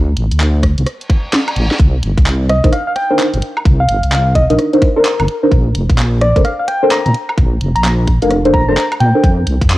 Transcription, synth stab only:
2.64 2.72 D4 medium
2.64 2.72 D#4 medium
2.64 2.72 A#4 medium
2.64 2.72 C5 medium
3.10 3.27 D4 loud
3.10 3.27 D#4 medium
3.10 3.27 A#4 medium
3.10 3.27 C5 loud
4.50 4.70 D4 medium
4.50 4.70 D#4 medium
4.50 4.70 A#4 medium
4.50 4.70 D#5 loud
4.73 4.90 D4 loud
4.73 4.90 D#4 medium
4.73 4.90 A#4 medium
4.73 4.90 C5 loud
4.97 5.05 D4 medium
4.97 5.05 D#4 medium
4.97 5.05 A#4 medium
4.97 5.05 C5 loud
5.43 5.51 D4 medium
5.43 5.51 D#4 medium
5.43 5.51 A#4 medium
5.43 5.51 C5 medium
6.36 6.44 D4 medium
6.36 6.44 A4 medium
6.36 6.44 A#4 medium
6.36 6.44 C5 medium
6.83 6.99 D4 loud
6.83 6.99 A4 loud
6.83 6.99 A#4 medium
6.83 6.99 C5 loud
8.22 8.42 D4 medium
8.22 8.42 A4 medium
8.22 8.42 A#4 medium
8.22 8.42 F5 loud
8.45 8.62 D4 medium
8.45 8.62 A4 medium
8.45 8.62 A#4 medium
8.45 8.62 C5 loud
8.69 8.77 D4 loud
8.69 8.77 A4 medium
8.69 8.77 A#4 medium
8.69 8.77 C5 loud
9.15 9.23 D4 medium
9.15 9.23 A4 medium
9.15 9.23 A#4 medium
9.15 9.23 C5 medium

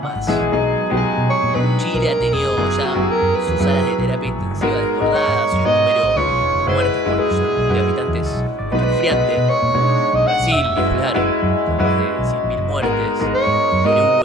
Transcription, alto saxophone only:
1.30 1.56 C#5 loud
1.55 1.96 B4 medium
1.95 2.35 A#4 medium
2.33 2.86 G#4 loud
2.85 3.12 F#4 medium
3.11 3.37 A#4 medium
3.35 4.37 B4 medium
5.14 5.67 C#5 loud
5.66 6.18 D#5 loud
6.16 6.67 C#5 loud
6.68 7.21 B4 loud
7.19 8.47 G#4 medium
8.74 9.51 B4 medium
9.49 10.16 C#5 medium
10.15 10.29 D#5 medium
10.27 10.53 F#5 loud
10.52 11.03 E5 medium
13.34 13.87 C#5 loud
13.86 14.22 D#5 loud

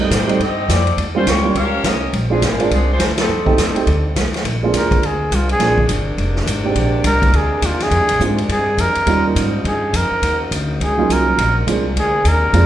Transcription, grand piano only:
0.00 0.10 C4 soft
0.00 0.10 D#4 medium
0.27 0.38 G3 medium
0.27 0.38 A3 medium
0.27 0.38 C4 medium
0.27 0.39 D#4 medium
1.15 1.25 G3 medium
1.15 1.25 A#3 medium
1.15 1.26 C#4 medium
1.15 1.26 F4 medium
1.44 1.54 G3 medium
1.44 1.54 A#3 medium
1.44 1.54 C#4 medium
1.44 1.54 F4 medium
2.30 2.41 G#3 medium
2.30 2.41 C4 medium
2.30 2.41 D4 medium
2.30 2.41 F4 medium
2.59 2.70 G#3 medium
2.59 2.70 C4 medium
2.59 2.70 D4 medium
2.59 2.70 F4 medium
3.45 3.56 A3 medium
3.45 3.56 C4 medium
3.45 3.57 D#4 medium
3.45 3.57 G4 medium
3.75 3.85 A3 medium
3.75 3.86 C4 medium
3.75 3.86 D#4 medium
3.75 3.86 G4 medium
4.63 5.00 G#3 medium
4.63 5.00 A#3 medium
4.63 5.01 C4 medium
4.63 5.01 D4 medium
4.63 5.01 F4 medium
5.60 5.76 G#3 medium
5.60 5.76 A#3 soft
5.60 5.76 C4 soft
5.60 5.76 D4 soft
5.60 5.77 F4 medium
6.65 7.03 G#3 medium
6.65 7.03 A#3 medium
6.65 7.03 C4 medium
6.65 7.03 D4 soft
6.65 7.03 G4 medium
8.20 8.36 G#3 soft
8.20 8.36 A#3 soft
8.20 8.37 C4 soft
8.20 8.37 D4 soft
8.20 8.37 F4 medium
9.07 9.50 G3 medium
9.07 9.50 A#3 medium
9.07 9.50 C#4 soft
9.07 9.51 D#4 soft
9.07 9.51 F4 medium
10.98 11.36 F#3 medium
10.98 11.36 A#3 medium
10.98 11.36 C#4 medium
10.98 11.36 D#4 medium
10.98 11.36 F4 medium
11.67 11.83 G#3 medium
11.67 11.83 A#3 soft
11.67 11.83 C4 soft
11.67 11.83 D4 soft
11.67 11.83 F4 medium
12.53 12.65 G#3 medium
12.53 12.65 A#3 medium
12.53 12.65 C4 soft
12.53 12.65 D4 medium
12.53 12.65 F4 medium

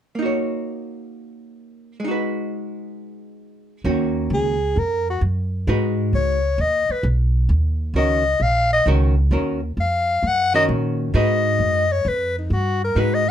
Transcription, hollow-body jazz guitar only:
0.15 1.99 A#3 soft
0.15 2.02 D#4 soft
0.22 2.04 F#4 soft
0.22 2.05 C#5 soft
2.00 3.84 G#3 soft
2.04 3.85 D#4 medium
2.04 3.85 F#4 medium
2.11 3.89 B4 soft
3.85 4.55 D#3 soft
3.85 4.55 A#3 soft
3.85 4.55 C#4 soft
3.85 4.55 F#4 medium
5.68 6.37 G#3 soft
5.68 6.38 D#4 soft
5.68 6.38 F#4 medium
5.68 6.38 B4 medium
7.96 8.23 D#3 soft
7.96 8.23 C#4 soft
7.96 8.23 F#4 medium
7.96 8.23 A#4 soft
8.87 9.14 D#3 medium
8.87 9.14 C#4 medium
8.87 9.14 F#4 medium
8.87 9.15 A#4 medium
9.32 9.59 D#3 soft
9.32 9.59 C#4 medium
9.32 9.60 F#4 soft
9.32 9.60 A#4 soft
10.54 11.11 D#3 medium
10.54 11.11 C#4 medium
10.54 11.12 F#4 medium
10.54 11.12 A#4 medium
11.14 11.84 G#3 medium
11.14 11.84 D#4 medium
11.14 11.84 F#4 medium
11.14 11.85 B4 medium
12.96 13.24 G#3 soft
12.96 13.23 D#4 soft
12.96 13.24 F#4 medium
12.96 13.24 B4 medium

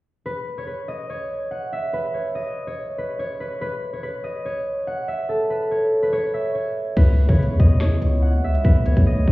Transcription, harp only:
0.26 0.66 B4 medium
0.58 1.09 C#5 medium
0.67 1.93 B4 medium
0.88 1.79 D#5 medium
1.10 2.14 C#5 medium
1.51 3.12 F#5 medium
1.73 2.41 E5 medium
1.93 2.98 B4 medium
2.14 2.67 C#5 medium
2.35 4.13 D#5 medium
2.67 3.19 C#5 medium
2.98 3.40 B4 medium
3.19 3.93 C#5 medium
3.40 3.61 B4 medium
3.61 4.03 B4 loud
3.93 4.45 C#5 medium
4.03 5.50 B4 medium
4.24 5.14 D#5 medium
4.45 5.71 C#5 medium
4.87 6.48 F#5 medium
5.08 6.33 E5 medium
5.29 7.48 A4 medium
5.50 6.02 B4 medium
5.71 6.12 C#5 medium
6.03 6.97 B4 medium
6.13 6.54 C#5 loud
6.34 7.66 E5 medium
6.55 7.29 C#5 medium
6.97 7.38 B4 loud
7.29 7.80 C#5 medium
7.38 8.64 B4 medium
7.60 8.50 D#5 medium
7.81 8.85 C#5 medium
8.22 9.31 F#5 medium
8.44 9.12 E5 medium
8.65 9.31 B4 medium
8.86 9.31 C#5 medium
9.06 9.31 D#5 medium

